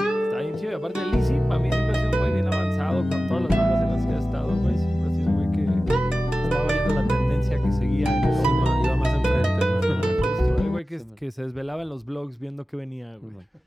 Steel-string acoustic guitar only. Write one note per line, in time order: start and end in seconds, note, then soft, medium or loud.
0.00 0.50 B2 medium
0.00 1.14 G3 medium
0.00 0.94 D4 medium
0.00 1.12 F#4 medium
0.54 1.09 E3 medium
0.96 1.12 D4 soft
1.12 1.68 B2 medium
1.12 1.69 D#3 medium
1.12 2.12 A3 medium
1.12 1.52 D#4 medium
1.12 3.49 F#4 medium
1.53 3.48 D#4 medium
1.70 2.27 D#3 medium
2.13 3.48 A3 medium
2.32 2.87 F#2 medium
2.91 3.30 C3 medium
3.31 3.49 B2 medium
3.49 4.05 A2 medium
3.49 4.09 E3 medium
3.49 4.48 G3 medium
3.49 3.89 B3 medium
3.49 5.85 G4 medium
3.90 6.27 B3 medium
4.09 4.65 E3 medium
4.49 6.84 G3 medium
4.69 5.24 E2 medium
5.26 5.67 G2 medium
5.67 5.86 F#2 medium
5.86 6.42 E2 medium
5.86 8.24 F#4 medium
6.27 8.21 D4 medium
6.44 7.00 E3 medium
6.85 8.22 G3 medium
7.05 7.60 B2 medium
7.63 8.03 G2 medium
8.05 8.21 A2 medium
8.22 8.77 B2 medium
8.22 8.80 D#3 medium
8.22 9.22 A3 medium
8.22 8.62 D#4 medium
8.22 10.37 F#4 medium
8.63 10.56 D#4 medium
8.81 9.37 D#3 medium
9.24 10.57 A3 medium
9.40 9.96 F#2 medium
10.00 10.55 D#3 medium
10.38 10.56 F#4 medium
10.58 10.79 E2 medium
10.58 10.79 G3 medium